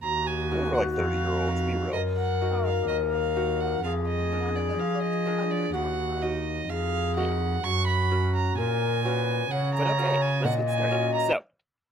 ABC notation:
X:1
M:4/4
L:1/16
Q:1/4=63
K:Ebm
V:1 name="Violin"
b a2 g f4 e g2 f e f2 g | f e2 =d f e2 d g2 e2 f2 g2 | d' c'2 b a4 g b2 a g a2 b |]
V:2 name="Flute"
G8 B8 | A8 G2 z2 A4 | G4 B2 c2 d4 e4 |]
V:3 name="Lute"
z2 [EGB]4 [EGB]2 z2 [EGB]4 [EGB]2 | z2 [=DAB]4 [DAB]2 z2 [EGB]4 [EGB]2 | z2 [DGB]4 [DGB]2 z2 [DGB]4 [DGB]2 |]
V:4 name="Lute" clef=bass
E,,4 F,,4 G,,4 E,,4 | F,,4 F,4 E,,4 F,,4 | G,,4 B,,4 D,4 B,,4 |]
V:5 name="Cello" clef=bass
E,,4 F,,4 G,,4 E,,4 | F,,4 F,4 E,,4 F,,4 | G,,4 B,,4 D,4 B,,4 |]